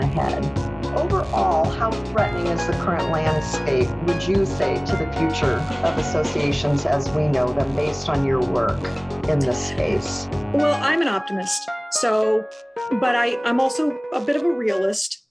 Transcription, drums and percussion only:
0.02 kick, closed hi-hat, long guiro
0.29 cross-stick, closed hi-hat
0.42 closed hi-hat
0.56 kick, closed hi-hat, short guiro
0.83 closed hi-hat
0.97 closed hi-hat
1.10 kick, closed hi-hat, short guiro, long guiro
1.37 cross-stick, closed hi-hat
1.51 closed hi-hat
1.64 kick, closed hi-hat, short guiro
1.92 cross-stick, closed hi-hat, short guiro
2.05 closed hi-hat
2.18 kick, closed hi-hat, long guiro
2.45 cross-stick, closed hi-hat
2.59 closed hi-hat
2.72 kick, closed hi-hat, short guiro
3.00 closed hi-hat
3.14 closed hi-hat
3.27 kick, closed hi-hat, short guiro, long guiro
3.54 cross-stick, closed hi-hat
3.67 closed hi-hat
3.81 kick, closed hi-hat, short guiro
4.08 cross-stick, closed hi-hat, short guiro
4.22 closed hi-hat
4.35 kick, closed hi-hat, long guiro
4.62 cross-stick, closed hi-hat
4.75 closed hi-hat
4.89 kick, closed hi-hat, short guiro
5.16 closed hi-hat
5.30 closed hi-hat
5.43 kick, snare, short guiro, long guiro
5.70 snare
5.84 snare
5.97 kick, snare, short guiro
6.24 snare, short guiro
6.38 snare
6.51 kick, closed hi-hat, long guiro
6.78 cross-stick, closed hi-hat
6.92 closed hi-hat
7.06 kick, closed hi-hat, short guiro
7.33 closed hi-hat, short guiro
7.47 closed hi-hat
7.60 kick, closed hi-hat, long guiro
7.87 cross-stick, closed hi-hat, short guiro
8.01 closed hi-hat
8.14 kick, closed hi-hat, short guiro
8.42 closed hi-hat
8.55 closed hi-hat
8.69 kick, closed hi-hat, long guiro
8.96 cross-stick, closed hi-hat
9.10 closed hi-hat
9.23 kick, closed hi-hat, short guiro
9.51 closed hi-hat, short guiro
9.65 closed hi-hat
9.78 kick, closed hi-hat, long guiro
10.06 cross-stick, closed hi-hat, short guiro
10.19 closed hi-hat
10.32 kick, closed hi-hat, short guiro
10.60 closed hi-hat
10.74 closed hi-hat
10.87 long guiro
11.42 short guiro
11.97 short guiro, long guiro
12.51 short guiro
12.78 short guiro
13.05 long guiro
13.59 short guiro
14.14 short guiro, long guiro
14.69 short guiro

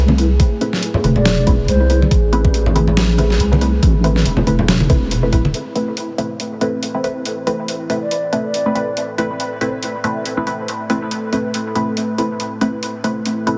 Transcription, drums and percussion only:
0.08 high conga
0.18 closed hi-hat
0.40 kick, closed hi-hat
0.61 closed hi-hat
0.73 snare
0.83 closed hi-hat
0.94 low conga
1.04 closed hi-hat, high conga
1.16 low conga
1.25 snare, closed hi-hat
1.47 kick, closed hi-hat
1.68 closed hi-hat
1.90 closed hi-hat
2.02 high conga
2.11 kick, closed hi-hat
2.33 closed hi-hat
2.45 kick
2.54 closed hi-hat
2.66 low conga
2.76 closed hi-hat, high conga
2.88 low conga
2.97 snare, closed hi-hat
3.18 closed hi-hat, high conga
3.30 snare
3.40 closed hi-hat
3.53 high conga
3.61 closed hi-hat
3.83 kick, closed hi-hat
4.04 closed hi-hat
4.16 snare
4.26 closed hi-hat
4.37 low conga
4.47 closed hi-hat, high conga
4.59 low conga
4.68 snare, closed hi-hat
4.80 high conga
4.90 kick, closed hi-hat
5.11 closed hi-hat
5.33 kick, closed hi-hat
5.45 high conga
5.54 closed hi-hat
5.76 closed hi-hat
5.97 closed hi-hat
6.18 closed hi-hat
6.40 closed hi-hat
6.61 closed hi-hat
6.83 closed hi-hat
7.04 closed hi-hat
7.25 closed hi-hat
7.47 closed hi-hat
7.68 closed hi-hat
7.90 closed hi-hat
8.11 closed hi-hat
8.33 closed hi-hat
8.54 closed hi-hat
8.75 closed hi-hat
8.97 closed hi-hat
9.18 closed hi-hat
9.40 closed hi-hat
9.61 closed hi-hat
9.83 closed hi-hat
10.04 closed hi-hat
10.25 closed hi-hat
10.47 closed hi-hat
10.68 closed hi-hat
10.90 closed hi-hat
11.11 closed hi-hat
11.33 closed hi-hat
11.54 closed hi-hat
11.75 closed hi-hat
11.97 closed hi-hat
12.18 closed hi-hat
12.40 closed hi-hat
12.61 closed hi-hat
12.83 closed hi-hat
13.04 closed hi-hat
13.26 closed hi-hat
13.47 closed hi-hat

